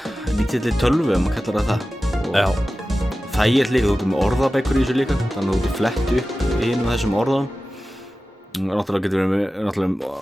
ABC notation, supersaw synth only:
X:1
M:4/4
L:1/16
Q:1/4=137
K:Bbm
V:1 name="Supersaw synth"
d E E B E E A E E d E E d E c E | a d d f d d e d d a d d a d g d | g G G e G G d G g G G e G G d G | f F F e f F F e f F f F f F b2 |
z16 |]